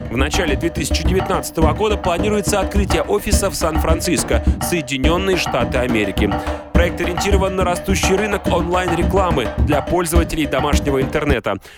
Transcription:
0.05 djembe slap
0.19 djembe slap, djembe tone, djembe bass
0.34 bombo rim, djembe tone, high conga
0.47 bombo low, cowbell, djembe bass, low conga
0.63 cowbell, djembe tone
0.76 djembe tone, high conga
0.90 bombo rim, cowbell, djembe slap, djembe bass
1.04 bombo rim, bombo low, djembe tone, djembe bass, low conga
1.19 bombo rim, cowbell, high conga
1.34 cowbell, djembe tone, high conga
1.61 bombo low, cowbell, high conga, djembe tone, djembe bass, low conga
1.76 bombo rim, djembe slap
1.90 cowbell, djembe slap, djembe tone, high conga
1.91 djembe tone
2.04 bombo rim, djembe slap, high conga
2.18 bombo low, cowbell, djembe tone, djembe bass, low conga
2.33 cowbell, high conga
2.47 high conga, djembe tone
2.62 bombo rim, cowbell, djembe tone, djembe bass
2.75 bombo low, djembe bass, low conga
2.90 bombo rim, cowbell, djembe slap, high conga, djembe bass
3.04 djembe slap
3.18 djembe slap, high conga
3.32 bombo low, cowbell, high conga, djembe bass, low conga
3.46 djembe slap
3.61 cowbell, djembe slap, djembe tone
3.75 bombo rim, high conga, djembe bass
3.89 cowbell, djembe bass, low conga
4.05 cowbell
4.18 djembe slap, high conga, djembe tone
4.32 bombo rim, cowbell, djembe slap, djembe bass
4.47 bombo rim, bombo low, djembe bass, low conga
4.61 bombo rim, cowbell, high conga
4.75 bombo rim, cowbell, high conga
5.04 bombo low, cowbell, high conga, djembe tone, djembe bass, low conga
5.18 djembe slap, djembe tone
5.32 cowbell, djembe slap, djembe tone
5.46 bombo rim, high conga
5.60 bombo low, cowbell, djembe tone, djembe bass, low conga
5.75 cowbell, djembe tone
5.89 djembe slap, high conga, djembe tone
6.03 bombo rim, cowbell, djembe slap
6.17 bombo rim, bombo low, djembe tone, low conga, djembe bass
6.31 bombo rim, cowbell, high conga, djembe tone
6.46 bombo rim, cowbell, djembe slap, djembe tone, high conga
6.75 bombo low, cowbell, high conga, djembe tone, low conga, djembe bass
6.89 djembe slap, djembe tone
7.04 cowbell, djembe slap, djembe tone
7.17 bombo rim, high conga
7.31 bombo low, cowbell, low conga, djembe bass
7.47 cowbell
7.61 djembe tone, high conga
7.74 bombo rim, cowbell, djembe slap
7.89 bombo rim, djembe bass, low conga
8.03 bombo rim, cowbell, djembe tone, high conga
8.17 bombo rim, cowbell, djembe slap, djembe tone, high conga
8.32 djembe slap
8.45 bombo low, cowbell, high conga, djembe bass, low conga
8.60 bombo rim, djembe slap, djembe tone, high conga
8.74 cowbell, djembe slap, high conga, djembe tone
8.88 bombo rim, djembe slap, high conga
9.01 bombo rim, bombo low, cowbell, low conga, djembe bass
9.16 bombo rim, cowbell, djembe slap, djembe tone, high conga
9.30 djembe slap, djembe tone, high conga
9.44 bombo rim, cowbell, djembe slap
9.58 bombo low, low conga, djembe bass
9.72 bombo rim, cowbell, high conga
9.87 cowbell, djembe slap, djembe tone
10.01 bombo rim, djembe slap
10.15 bombo low, cowbell, high conga, djembe bass, low conga
10.30 djembe slap
10.44 cowbell, djembe slap, djembe tone
10.58 bombo rim, high conga
10.73 bombo low, cowbell, djembe tone, djembe bass, low conga
10.87 cowbell, djembe tone
11.01 djembe slap, djembe tone, high conga
11.15 bombo rim, cowbell, djembe slap
11.29 bombo rim, bombo low, djembe bass, low conga

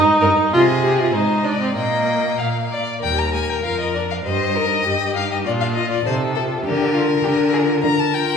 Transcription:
Already playing: D#4
0.21 G2 A#4 D#5
0.52 C3 F4 G#4 D#5
0.83 G4
0.99 F4
1.13 G#2 D#4 C5 D#5
1.44 D4 D5
1.61 C4
1.76 A#2 A#3 D#5 G5
2.39 A#2 F5
2.71 D5
3.03 D#2 G3 A#4 G5
3.19 A#5
3.33 A#3 G#5
3.49 G5
3.63 F2 F4 F5
3.80 D#5
3.94 D4 D5
4.10 F5
4.24 G2 G4 C5 D#5
4.55 D#4 A#4
4.85 G2 G4
5.16 D#4 F5
5.31 D#5
5.45 A#2 D4 F4 D5
5.61 F5
5.75 F4 D#5
5.90 D5
6.05 C3 D#4 A4 C5
6.35 F4 A4
6.64 D3 D4 G4 A#4
6.94 F4
7.24 D3 D4 G4
7.53 F4 G#4
7.82 D3 A#4 A#5
7.99 A5
8.13 F4 G5

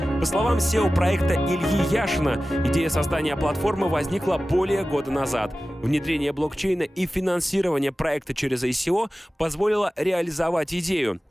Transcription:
Already playing: G#3
0.02 C#2 F3 C#4 F4 G#4 C#5
0.32 C#4 F4 G#4 C#5
0.39 C#2
0.47 D#2 C#4 F4 G#4 C#5
0.76 C#4 D#4 F4 G#4 C#5
0.84 F2
0.92 C#4 F4 G#4 C#5
1.19 D#2 C#4 F4 G#4 C#5
1.34 C#2 C#4 F4 G#4 C#5
1.63 C2 C#4 D#4 F4 G#4 D#5
1.71 C#2
1.78 C#2 F3 G#3 C#4 F4 G#4 C#5
2.06 C#4 F4 G#4 D#5
2.14 C#2
2.22 C#2 C#4 F4 G#4 C#5
2.50 C#4 F4 G#4 C#5
2.57 D#2
2.64 C#4 F4 G#4 C#5
2.92 F2 C#4 F4 G#4 C#5
3.00 C#2
3.10 C#4 F4 G#4 A#4
3.36 C#2 C#4 D#4 F4 G#4 C#5
3.45 G#1
3.52 F#1 A#3 C#4 F#4 G#4 A#4
3.78 C#4 F4 F#4 G#4 A#4
3.87 F#1
3.95 G#1 C#4 F#4 G#4 A#4
4.22 C#4 F#4 G#4 C5
4.31 C2
4.39 C#4 F#4 G#4 A#4
4.66 A#1 C#4 F4 F#4 G#4 A#4
4.82 G#1 D#4 C#5 F5
5.10 C2 C#4 D#5 F#5
5.17 B1
5.25 A#1 C#4 F4 G#4 A#4
5.53 C#4 F4 G#4 A#4
5.61 A#1
5.69 A#1 C#4 F4 G#4 A#4
5.97 C#4 F4 G#4 A#4
6.04 C2
6.13 C#4 F4 G#4 A#4
6.40 C#2 C#4 D#4 F4 G#4 C5
6.48 A#1
6.55 A#1 C#4 F4 G#4 A#4
6.82 A1 C#4 F4 G#4 A#4
6.98 G#1 C4 D#4 G#4 C5
7.26 C4 D#4 F4 G#4 C5
7.35 G#1
7.44 A#1 C4 D#4 G#4 C5
7.72 C4 D#4 G#4 C5
7.79 C2
7.87 C4 D#4 G#4 C5
8.15 D#2 C4 D#4 G#4 C5
8.31 C4 D#4 G#4 C5
8.45 C#2
8.58 A#1 C4 D#4 G#4 C5
8.66 A1

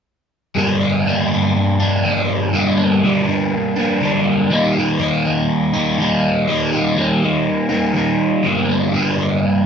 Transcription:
0.55 G2 D3 G3 A#3 D4
0.81 G3 A#3 D4
1.06 G2 D3 G3 A#3 D4
1.30 A#3 D4
1.35 G3
1.80 A#3 D4
1.84 G3
2.04 D3 G3 A#3 D4
2.53 G2 D3 G3 A#3 D4
2.77 A#3 D4
2.81 G3
3.02 G2 D3 G3 A#3
3.07 D4
3.28 G3 A#3 D4
3.76 A#3 D4
3.81 G3
4.01 D3 G3 A#3 D4
4.50 D#3 G3 A#3 D#4
4.76 G3 A#3 D#4
4.99 D#3 G3 A#3
5.03 D#4
5.24 G3 A#3 D#4
5.73 A#3 D#4
5.78 G3
5.98 D#3 G3 A#3
6.02 D#4
6.48 D#3 G3 A#3 D#4
6.72 G3 A#3 D#4
6.96 D#3 G3 A#3
7.01 D#4
7.22 G3 A#3 D#4
7.69 A#3 D#4
7.74 G3
7.94 D#3 G3 A#3 D#4
8.43 G2 D3 G3 A#3 D4
8.69 G3 A#3 D4
8.92 G2 D3 G3 A#3 D4
9.18 G3 A#3 D4

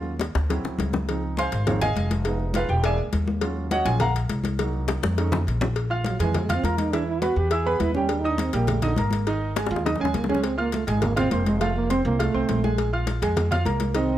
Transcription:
Already playing: D#2 F#3 C#4 F4
0.05 high conga
0.19 cowbell, high bongo, high conga
0.35 D2, high bongo, high conga
0.49 F#3 C4 E4, cowbell, low bongo, high conga
0.64 D2, low bongo, high conga
0.78 C#2, cowbell, low bongo, high conga
0.93 low bongo, high conga
1.09 F3 C4 D#4, cowbell, high conga
1.23 high conga
1.37 C5 F5 G#5 C6, cowbell, high conga
1.52 G#1, cowbell, high conga
1.67 F3 C4 D#4 F4 C5 C#5 F5, cowbell, high conga, low conga
1.81 G#4 D#5 F5 G#5, cowbell, high conga, low conga
1.96 F1, cowbell, high conga
2.11 cowbell, high conga
2.25 G#3 B3 D#4, cowbell, high conga
2.40 high conga
2.54 F4 G#4 B4 F5, cowbell, high conga
2.69 E1 G4 G5, high conga
2.84 G#3 A#3 D4 G#4 D5 E5 G#5, cowbell, high conga
2.98 C#2, high conga
3.13 D#2, cowbell, high conga
3.27 high conga
3.41 F#3 C#4 F4, cowbell
3.57 high conga
3.71 F#4 C#5 D#5 F#5, cowbell, high conga
3.85 A#1 F#3 C#4 F4 G#4 G#5, cowbell
4.00 A#4 F5 F#5 A#5, cowbell, high conga, low conga
4.15 cowbell, high conga
4.29 C2, cowbell, high conga
4.44 cowbell, high conga
4.59 F#3 A#3 D#4, cowbell
4.73 high conga
4.88 cowbell, high bongo, high conga
5.03 F2, high bongo, high conga
5.17 A3 C#4 D#4, cowbell, high bongo
5.32 low bongo, low conga
5.47 A#1, cowbell
5.61 low bongo, low conga
5.75 cowbell, high conga
5.90 F4 F5 F6, high conga
6.04 F#3, cowbell, high conga
6.19 F2 E3 G#3 G#4 G#5, cowbell, high conga
6.34 F3, cowbell, high conga, low conga
6.45 G#3 F4, high conga, low conga
6.50 F5 F6, cowbell
6.55 C4
6.63 E2 A#3 F4 A#4 A#5, cowbell, high conga
6.78 D#4, cowbell, high conga
6.92 E3 D4 E4 E5, cowbell, high conga
7.07 E4, high conga
7.22 B3 F#4 B4 B5, cowbell, high conga
7.36 E2 G4, high conga
7.50 E4 G#4 E5 E6, cowbell, high conga
7.66 B3 B4 B5, high conga
7.80 D#2 E4, cowbell, high conga
7.94 G3 C#4 G4 G5, high conga
8.09 D4, cowbell
8.19 D#4
8.24 D#4 D#5 D#6, high conga
8.29 D4
8.38 C4, cowbell, high conga
8.53 A#1 G3 A#3 G4 G5, cowbell, high conga
8.67 A3, cowbell, high conga, low conga
8.82 D3 D#4 D#5 D#6, cowbell, high conga, low conga
8.96 G#1 A#3 A#4 A#5, cowbell, high conga
9.11 cowbell, high conga
9.26 D#3 D#4 D#5, cowbell, high conga
9.42 high conga
9.56 G#3 G#4 G#5, cowbell, high bongo, high conga
9.66 high bongo
9.70 D#2 F4, high conga
9.76 high bongo
9.86 D#4 D#5 D#6, cowbell, low bongo, high conga
9.96 C#4, low bongo
10.00 D#2 G#3 G#4 G#5, high conga
10.05 low bongo
10.14 C#2 A#3, cowbell, low bongo, high conga
10.24 low bongo
10.29 G#3 C#4 G#4 G#5, high conga
10.34 low bongo
10.44 C4, cowbell, high conga
10.58 A#3 F4 F5 F6, high conga
10.72 A3, cowbell, high conga
10.87 G#1 G#3 G#4 G#5, cowbell, high conga
11.02 A#3, cowbell, high conga, low conga
11.16 C4 F4 F5 F6, cowbell, high conga, low conga
11.31 F1 A#3 C4 C5 C6, cowbell, high conga
11.45 G#3, cowbell, high conga
11.61 F3 A3 F4 F5, cowbell, high conga
11.75 A#3, high conga
11.90 C4 C5 C6, cowbell, high conga
12.05 C2 A#3, high conga
12.19 A3 F4 F5 F6, cowbell, high conga
12.34 C2 C4 C5 C6, high conga
12.49 A#1, cowbell, high conga
12.64 G#3 G#4 G#5, high conga
12.78 cowbell, high conga
12.93 F4 F5 F6, high conga
13.07 cowbell, high conga
13.22 F2 G#3 G#4 G#5, cowbell, high conga
13.37 cowbell, high conga, low conga
13.51 F4 F5 F6, cowbell, high conga, low conga
13.65 C2 A#3 A#4 A#5, cowbell, high conga
13.80 cowbell, high conga
13.95 D#3 C4 D#4 D#5, cowbell, high conga
14.10 high conga

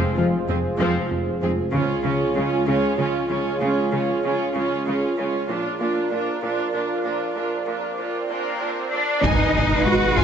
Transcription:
Already playing: F1 F3 G#3 C4 F4 G#4 C5
0.17 F2 F3 G#3 F4
0.48 F2 C4 G#4
0.79 F2 F3 C4
1.11 F2
1.42 F2 C4 G#4
1.73 C#2 C#3 G#3 C#4 F4 G#4 C#5, taiko
2.04 C#3 C#4 F4
2.35 C#2 C#3 C#4 F4
2.67 C#2 C#3 C#4 F4
2.98 C#2 C#3 C#4 F4
3.30 C#2 C#3 C#4 F4
3.60 C#2 C#3 C#4 F4
3.92 C#3 C#4 F4
4.24 C#2 C#3 C#4 F4
4.55 C#2 C#3 C#4 F4
4.86 C#2 C#3 C#4 F4
5.17 C#2 C#3 C#4 F4
5.49 A#1 A#2 F3 D4 F4 A#4 D5, taiko
5.80 A#2 A#3 D4 F4
6.11 A#2 D4 F4
6.42 A#2 D4 F4
6.74 A#2 D4 F4
6.89 taiko
7.05 A#2 D4 F4
7.35 A#1 A#2 D4 F4, swell
7.66 A#2 A#3 D4 F4
7.98 A#2 D4 F4
8.29 A#2 A#3 D4 F4 A#4
8.60 A#2 D4 F4
8.92 A#2 D4 F4 D5
9.23 G#1 G#2 B2 G#3 D#4 G#4 B4 D#5 G#5, taiko, impact
9.55 G#1 G#2 G#5
9.85 G#1 G#3 F#4 D#5 F#5
10.17 G#1 G#2 F4 F5 G#5, taiko

